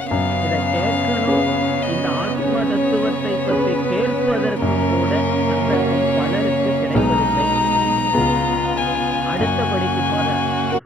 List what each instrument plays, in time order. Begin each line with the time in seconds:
Already playing: grand piano C#4 F#4 A#4
0.01 violin F#5
0.09 grand piano F#2, cello C#3, viola B3, violin C#4 F5
1.27 grand piano C#4 G#4 B4
1.83 violin D#5
2.39 grand piano C#3, violin C#5
3.49 grand piano C#4 G#4 B4, violin B4
4.61 grand piano F#2, cello C#3, viola A#3, violin C#4 A#4
5.72 grand piano F#4 A#4, violin C#5
6.95 grand piano B1 B3 D#4 G#4, cello B2, viola G#3, violin D#4 A#5
8.14 grand piano C#2 B3 F4 G#4, cello C#3, viola B3
8.18 violin F4
8.78 violin G#5
9.39 grand piano F#2, viola A#3, violin F#4 G#5
10.72 grand piano A#3 F#4 A#4, violin F#5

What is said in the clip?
இதை கேட்கணும் இந்த ஆத்ம தத்துவத்தை பற்றி கேட்பதற்கும் கூட சந்தர்ப்பம் பலருக்கு கிடைப்பதில்லை. அடுத்தபடிக்கு போற